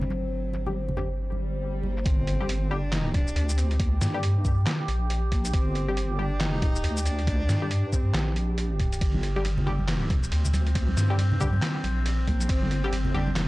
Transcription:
Already playing: G1 D3 G3 C4
0.01 low conga, shaker
0.10 F#3, high conga, shaker
0.53 muted conga, shaker
0.66 D3 G3 G4, muted conga, high conga
0.88 muted conga, low conga
0.97 D3 G3 G4, low conga, shaker
1.19 swell
1.32 high conga
1.83 A#3, high conga
1.97 shaker
2.06 G1 C4 G4, kick, closed hi-hat, impact
2.27 closed hi-hat
2.40 D3 G3 G4
2.49 closed hi-hat
2.71 D3 G3 D4 G4
2.93 D#4, snare, clap, closed hi-hat
3.14 D4, kick, closed hi-hat
3.27 shaker
3.36 D2, closed hi-hat
3.49 shaker
3.58 C4, closed hi-hat, shaker
3.71 closed hi-hat
3.80 A#3, kick, closed hi-hat
4.01 G2, snare, closed hi-hat, shaker
4.14 D3 G3 G4
4.23 closed hi-hat
4.45 kick, shaker
4.67 snare, clap, closed hi-hat
4.88 A#1, closed hi-hat
5.10 closed hi-hat
5.32 A#3, kick, closed hi-hat
5.45 closed hi-hat, shaker
5.54 G1 C4, kick, closed hi-hat
5.75 closed hi-hat
5.88 D3 G3 G4
5.97 closed hi-hat
6.19 D3 G3 D4 G4
6.41 D#4, snare, clap, closed hi-hat
6.62 kick, closed hi-hat
6.75 shaker
6.84 D2, closed hi-hat
6.97 shaker
7.06 D4, closed hi-hat, shaker
7.19 closed hi-hat
7.27 kick, closed hi-hat
7.49 G2, snare, closed hi-hat, shaker
7.62 D3 G3 G4
7.71 closed hi-hat
7.93 C4, kick, shaker
8.14 A#1, snare, clap, closed hi-hat
8.36 closed hi-hat
8.58 closed hi-hat
8.80 kick, closed hi-hat
8.93 closed hi-hat, shaker
9.01 G1 C4, kick, closed hi-hat, ride
9.14 high conga
9.23 closed hi-hat, muted conga
9.36 D3 G3 G4, muted conga
9.45 closed hi-hat, ride, high conga
9.58 muted conga, low conga
9.67 D3 G3 G4, low conga
9.79 high conga
9.88 snare, clap, closed hi-hat, ride
10.10 kick, closed hi-hat, high conga
10.23 shaker
10.32 D2, closed hi-hat, ride
10.45 low conga, shaker
10.54 closed hi-hat, high conga, shaker
10.67 closed hi-hat
10.75 kick, closed hi-hat, ride
10.88 high conga
10.97 G2, snare, closed hi-hat, muted conga, shaker
11.10 D3 G3 G4, muted conga
11.18 closed hi-hat, ride, high conga
11.32 muted conga, low conga
11.41 D3 G3 G4, kick, low conga, shaker
11.53 high conga
11.62 snare, clap, closed hi-hat, ride
11.84 A#1, closed hi-hat, high conga
12.06 closed hi-hat, ride
12.28 A#3, kick, closed hi-hat, high conga
12.41 closed hi-hat, shaker
12.49 G1 C4, kick, closed hi-hat, ride
12.62 high conga
12.71 closed hi-hat, muted conga
12.84 D3 G3 G4, muted conga
12.93 closed hi-hat, ride, high conga
13.05 muted conga, low conga
13.14 D3 G3 D4 G4, low conga
13.27 high conga
13.36 F#3, snare, clap, closed hi-hat, ride

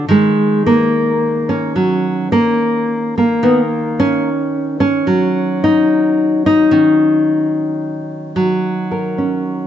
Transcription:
Already playing: G#4
0.09 D#3 G#3
0.66 A#3
1.49 C#4
1.76 F#3
2.32 A#3
3.18 A#3
3.43 D#3 B3
4.00 C#4
4.80 C#4
5.07 F#3
5.64 D#4
6.46 D#4
6.71 D#3 C#4
8.36 F#3
8.91 A#4
9.18 C#4

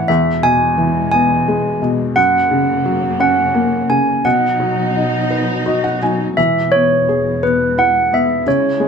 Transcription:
Already playing: E3 C#4 E4 A4 F#5
0.08 E2 B2 G#3 E5
0.43 B2 G#5
0.78 E3
1.12 B3 G#5
1.48 G#3
1.82 B2
2.16 F#2 C#3 A#3 F#5
2.51 C#3
2.86 F#3
3.20 C#4 F#5
3.55 A#3
3.90 C#3 G#5
4.24 B2 F#3 D#4 F#5
4.60 F#3
4.96 D#4
5.31 B4
5.66 F#4 D#5
5.84 F#5
6.02 F#3 G#5
6.36 E2 B2 E3 G#3 E5
6.72 B3 C#5
7.09 G#4
7.43 B3 B4
7.78 E4 F#5
8.13 B3 E5
8.46 C#3 E4 C#5
8.80 G#3

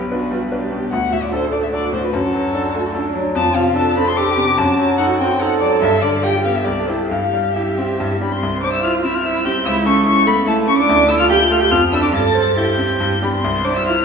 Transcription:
Already playing: B1 B2 G4 B4
0.12 D4 F#4 B4
0.31 G3
0.51 D4 G4 B4
0.72 B2
0.92 D2 F#4 F#5
1.12 A2 E5
1.23 D5
1.32 D4 A4 C5
1.52 A3 D5
1.63 E5
1.73 D4 F#4 A4 D5
1.93 A2 C5
2.04 B4
2.13 F#2 F#4 A4
2.33 F#3
2.54 D4 A4
2.75 A3
2.94 D4 A4
3.15 F#3
3.35 F2 F4 A5
3.54 C3 F5
3.67 F5
3.76 D4 A4 A5
3.97 C4 B5
4.08 C6
4.17 D4 G4 A4 D6
4.37 C3
4.58 F#2 F#4 A5
4.78 F#3
4.98 D#4 A4 F#5
5.18 C4 G5
5.40 D#4 A4 F#5
5.60 F#3 D5
5.81 G2 E5
6.02 D3 D5
6.23 F4 G4 G5
6.44 B3 F5
6.56 E5
6.65 C2 A4 D5
6.87 E4 G4 C5
7.09 G2 G4 F5
7.33 G3
7.54 E4 G4 E5
7.78 C4
8.00 G2
8.20 B3 D4 G4 B5
8.30 C4 C6
8.43 C2
8.62 D4 C5 D6
8.73 E4 E6
8.84 E4 F4 F6
9.04 C4 E4 E6
9.15 F4 F6
9.24 E4 E6
9.45 C4 G4 G6
9.64 C#2 E4 E6
9.85 C#4 A4 C#6
10.05 C#4 E4 C#6
10.26 A3 B3 B5
10.46 A3 E4 A5
10.67 A3 C#4 C#6
10.78 D4 D6
10.89 D2
11.08 E4 A4 E6
11.19 F4 F6
11.29 F4 G4 G6
11.50 A3 F4 F6
11.60 G4 G6
11.70 F2 F4 F6
11.92 D4 E4 A4 E6
12.02 D4 D6
12.13 G2 A4 A6
12.35 C5
12.56 E4 G4 G6
12.78 C4
13.00 G2
13.22 B3 D4 G4 B5
13.33 C4 C6
13.44 C2
13.65 D4 C5 D6
13.75 E4 E6
13.86 E4 F4 F6

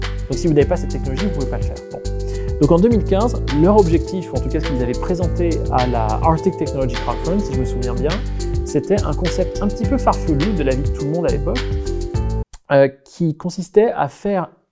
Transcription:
Already playing: G1 G3 G4
0.02 B4, clap, shaker
0.18 shaker
0.31 D1 D4 F4, shaker
0.47 shaker
0.60 G1 G3, kick, shaker
0.76 shaker
0.89 G4, shaker
1.04 kick, shaker
1.18 B4, clap, shaker
1.34 shaker
1.41 shaker
1.46 G4
1.61 kick, shaker
1.75 B4, shaker
1.91 shaker
2.04 G1 G4, shaker
2.20 shaker
2.33 B4, shaker
2.48 kick, shaker
2.62 F1 D4, shaker
2.77 shaker
2.91 A1 A2 G4, kick, shaker
3.06 shaker
3.19 E4, shaker
3.35 shaker
3.49 A4, clap, shaker
3.64 shaker
3.77 E4, shaker
3.82 shaker
3.85 shaker
3.89 kick, shaker
3.93 shaker
3.97 shaker
4.00 shaker
4.04 A4, shaker
4.07 shaker
4.22 shaker
4.35 A1 E4, kick, shaker
4.50 shaker
4.64 A4 B4, clap, shaker
4.79 shaker
4.93 E1 C4, shaker
5.08 shaker
5.22 A1 A2, kick, shaker
5.37 shaker
5.50 E4 G4, shaker
5.65 kick, shaker
5.79 A4, clap, shaker
5.95 shaker
6.08 E4, shaker
6.23 kick, shaker
6.37 G4 A4, shaker
6.53 shaker
6.66 E4 C5, kick, shaker
6.80 E1, shaker
6.95 A4, clap, shaker
7.10 shaker
7.23 C4 G4, shaker
7.39 shaker
7.52 G1 G3 G4 B4, kick, shaker
7.68 shaker
7.81 G4, shaker
7.96 mid tom, shaker
8.10 D4, clap, shaker
8.26 shaker
8.39 F4 G4, shaker
8.54 kick, shaker
8.68 D4, shaker
8.84 shaker
8.97 G1 G4, kick, shaker
9.12 shaker
9.26 D4 B4, clap, shaker
9.41 shaker
9.55 D1 G4, shaker
9.70 shaker
9.83 G1 G3 B4, kick, shaker
9.98 shaker
10.12 G4, shaker
10.27 kick, mid tom, shaker
10.41 D4, clap, shaker
10.56 shaker
10.70 G4, shaker
10.85 kick, shaker
10.99 D4 G4, shaker
11.14 shaker
11.28 G1 G4, mid tom, shaker
11.56 D4, clap, shaker
11.71 kick, shaker
11.85 F1 F4 G4, shaker
12.01 shaker
12.14 A1 A2 A4, kick, shaker
12.30 shaker

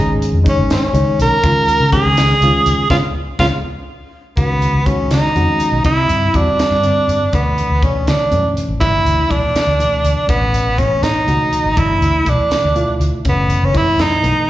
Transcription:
Already playing: G#1 D#3 G#3 C#4 D#4 G#4
0.22 closed hi-hat
0.33 F2
0.44 D#3 G#3 C#4 D#4, kick, closed hi-hat
0.49 C#4
0.57 G#1
0.70 C#4, snare, closed hi-hat
0.82 muted fretless electric bass stroke
0.93 C#2 D#3 G#3 C#4 D#4, closed hi-hat
1.19 B1 A#4, closed hi-hat
1.43 C#2 D#3 G#3 C#4 F4, kick, closed hi-hat
1.68 muted fretless electric bass stroke, closed hi-hat
1.80 C#3
1.92 D#3 G#3 C#4 G#4, kick, closed hi-hat
2.04 C#2
2.17 snare, closed hi-hat
2.41 C#2 D#3 G#3 C#4 F4, closed hi-hat
2.66 C#2, closed hi-hat
2.90 C#2 G#3 B3 C#4 F4, kick, snare
3.39 C#2 G#3 B3 C#4 F4, kick, snare
4.37 C#2 D#3 G#3 B3 C#4 F#4, kick, closed hi-hat
4.62 closed hi-hat
4.73 C#2
4.86 D#3 G#3 C#4 F#4, kick, closed hi-hat
4.99 muted fretless electric bass stroke
5.11 C#3 D#4, snare, closed hi-hat
5.35 F2 D#3 G#3 C#4 F#4, closed hi-hat
5.60 muted fretless electric bass stroke, closed hi-hat
5.72 B1
5.84 C2 D3 G3 C4 E4, kick, closed hi-hat
6.08 G2, closed hi-hat
6.34 E2 D3 G3 C4 D4 F#4, kick, closed hi-hat
6.57 muted fretless electric bass stroke, snare, closed hi-hat
6.71 G2
6.83 D3 G3 C4 D4, closed hi-hat
7.08 G2, closed hi-hat
7.21 muted fretless electric bass stroke
7.33 D2 B2 E3 A3 B3 D4, kick, closed hi-hat
7.58 closed hi-hat
7.70 D2
7.82 B2 E3 A3 C#4 D4, kick, closed hi-hat
7.95 muted fretless electric bass stroke
8.07 D3 D4, snare, closed hi-hat
8.31 F#2 B2 E3 A3 C#4, closed hi-hat
8.57 muted fretless electric bass stroke, closed hi-hat
8.68 G#1
8.80 G1 B2 E3 A3 D4 E4, kick, closed hi-hat
9.05 D2, closed hi-hat
9.29 B1 B2 E3 A3 D4, kick, closed hi-hat
9.55 muted fretless electric bass stroke, snare, closed hi-hat
9.67 D2
9.79 B2 E3 A3 D4, closed hi-hat
10.04 D2, closed hi-hat
10.27 A1 B2 E3 A3 B3 C#4, kick, closed hi-hat
10.54 closed hi-hat
10.67 A1
10.78 B2 E3 A3 B3 C#4, kick, closed hi-hat
10.92 muted fretless electric bass stroke
11.03 A2 D#4, snare, closed hi-hat
11.27 C#2 B2 E3 A3 F#4, closed hi-hat
11.52 muted fretless electric bass stroke, closed hi-hat
11.64 G#1
11.76 G1 B2 E3 A3 D4 E4, kick, closed hi-hat
12.01 D2, closed hi-hat
12.25 B1 B2 E3 A3 D4 E4, kick, closed hi-hat
12.51 muted fretless electric bass stroke, snare, closed hi-hat
12.64 D2
12.76 B2 A3 E4 F4, closed hi-hat
13.00 D2, closed hi-hat
13.25 F#1 B2 E3 A3 C#4, kick, closed hi-hat
13.29 B3
13.50 closed hi-hat
13.61 F#1 C#4
13.74 B2 E3 A3 E4, kick, closed hi-hat
13.87 muted fretless electric bass stroke
13.99 F#2 D#4, snare, closed hi-hat
14.23 B1 B2 E3 A3 B3, closed hi-hat

